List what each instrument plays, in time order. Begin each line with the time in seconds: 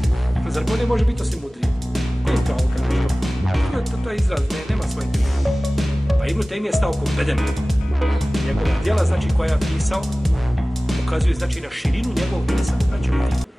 0.04 wobble bass B1, kick, closed hi-hat
0.35 slap bass B1
0.54 closed hi-hat
0.67 snare, closed hi-hat
0.99 kick
1.18 closed hi-hat
1.32 closed hi-hat
1.63 slap bass B1, kick, closed hi-hat
1.82 closed hi-hat
1.95 snare, closed hi-hat
2.26 wobble bass B1, clean electric guitar C#4 D#4 F#4 A#4, cross-stick, closed hi-hat
2.36 closed hi-hat
2.46 slap bass B1, closed hi-hat
2.59 kick, closed hi-hat
2.77 wobble bass B1, closed hi-hat
2.90 clean electric guitar C#4 D#4 F#4 A#4, closed hi-hat
3.09 slap bass B1, closed hi-hat
3.22 snare, closed hi-hat
3.41 wobble bass F#2
3.54 clean electric guitar C#4 D#4 F#4 A#4, kick, snare
3.73 slap bass B1, cross-stick
3.86 closed hi-hat
4.18 kick, closed hi-hat
4.37 kick, closed hi-hat
4.50 snare, closed hi-hat
4.69 wobble bass B1, kick
4.82 slap bass B1, closed hi-hat
4.91 closed hi-hat
5.01 cross-stick, closed hi-hat
5.14 wobble bass C#2, kick, closed hi-hat, crash
5.45 slap bass C#2, synth pluck C#5
5.64 synth pluck C#5, closed hi-hat
5.78 snare, closed hi-hat
6.10 synth pluck C#5, kick
6.29 closed hi-hat
6.42 closed hi-hat
6.73 slap bass C#2, synth pluck E5, kick, closed hi-hat
6.93 closed hi-hat
7.06 snare, closed hi-hat
7.37 wobble bass C#2, clean electric guitar D#4 E4 G#4 B4, cross-stick, closed hi-hat
7.47 closed hi-hat
7.57 slap bass C#2, closed hi-hat
7.70 kick, closed hi-hat
7.88 wobble bass C#2
8.01 clean electric guitar D#4 E4 G#4 B4, synth pluck B4
8.21 slap bass C#2, closed hi-hat
8.34 snare, closed hi-hat
8.52 wobble bass G#1
8.65 clean electric guitar D#4 E4 G#4 B4, kick, snare
8.84 wobble bass E2, cross-stick, closed hi-hat
8.98 closed hi-hat
9.17 slap bass C#2
9.29 kick, closed hi-hat
9.48 kick, closed hi-hat
9.61 snare, closed hi-hat
9.80 slap bass C#2, kick
9.94 closed hi-hat
10.03 closed hi-hat
10.12 closed hi-hat
10.25 wobble bass B1, kick, closed hi-hat
10.57 slap bass B1
10.76 closed hi-hat
10.89 snare, closed hi-hat
11.21 kick
11.40 closed hi-hat
11.53 closed hi-hat
11.85 slap bass B1, kick, closed hi-hat
12.04 closed hi-hat
12.17 snare, closed hi-hat
12.48 wobble bass B1, clean electric guitar C#4 D#4 F#4 A#4, cross-stick, closed hi-hat
12.58 closed hi-hat
12.67 slap bass B1, closed hi-hat
12.80 kick, closed hi-hat
12.99 wobble bass B1
13.12 clean electric guitar C#4 D#4 F#4 A#4
13.31 slap bass B1, closed hi-hat
13.34 closed hi-hat
13.38 closed hi-hat